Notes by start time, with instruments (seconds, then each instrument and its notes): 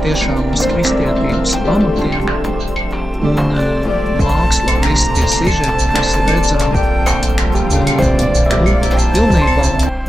Already playing: analog synth pad E3 C4 D4 A#4, nylon-string guitar C4 E4 A#4 D5
0.05 shaker
0.21 closed hi-hat, muted conga, claves, shaker
0.37 shaker
0.53 closed hi-hat, low conga
0.69 muted conga, shaker
0.84 nylon-string guitar C4 E4 A#4 D5, finger snap, closed hi-hat, high conga, shaker
1.01 shaker
1.15 nylon-string guitar C4 E4 A#4 E5, closed hi-hat
1.32 muted conga, high conga, shaker
1.49 closed hi-hat, shaker
1.61 analog synth pad F3 A3 D4 G4, nylon-string guitar A3 F4 G4, shaker
1.67 nylon-string guitar D5
1.81 closed hi-hat, muted conga
1.95 high conga, shaker
2.12 closed hi-hat, claves, shaker
2.28 finger snap, shaker
2.44 closed hi-hat, muted conga
2.60 shaker
2.76 closed hi-hat, claves, shaker
3.21 nylon-string guitar A3 F4 G4 D5
3.56 flute D5
3.85 nylon-string guitar A3 F4 G4 D5, flute D5
4.16 sub bass A#1, analog synth pad A#2 C3 D4 C5, nylon-string guitar A#3 D4, kick
4.20 nylon-string guitar A3 C5, flute A5, shaker
4.52 shaker
4.68 sub bass A#1, closed hi-hat, claves, shaker
4.82 flute A#5, finger snap, shaker
5.00 shaker
5.15 sub bass D2, shaker
5.32 closed hi-hat, shaker
5.47 flute A5, kick, claves, shaker
5.64 closed hi-hat
5.79 sub bass A#1, shaker
5.93 nylon-string guitar A#3 D4 A4 C5, finger snap, closed hi-hat, shaker
6.10 sub bass F1, shaker
6.25 nylon-string guitar A#3 D4 A4 D5, closed hi-hat, claves, shaker
6.43 shaker
6.59 closed hi-hat, shaker
6.71 analog synth pad D3 G3, nylon-string guitar A#3 F4, flute G5, kick
6.75 sub bass A#1, analog synth pad F4, nylon-string guitar G4 D5, shaker
7.06 claves, shaker
7.23 sub bass A#1, closed hi-hat, shaker
7.38 finger snap, shaker
7.55 shaker
7.70 sub bass D2, flute F5, shaker
7.87 closed hi-hat, claves, shaker
8.02 sub bass A#1, flute D5, kick, shaker
8.19 closed hi-hat
8.35 sub bass A#1, shaker
8.50 nylon-string guitar A#3 F4 G4 D5, finger snap, closed hi-hat, shaker
8.65 flute D5, claves, shaker
8.81 nylon-string guitar A#3 F4 G4 E5, closed hi-hat, shaker
8.98 flute A5, shaker
9.15 sub bass D2, closed hi-hat, shaker
9.27 sub bass C2, analog synth pad D3 A#3 C4 E4, nylon-string guitar C4 E4 A#4, kick
9.31 nylon-string guitar D5, shaker
9.47 claves
9.63 shaker
9.78 sub bass C2, closed hi-hat, shaker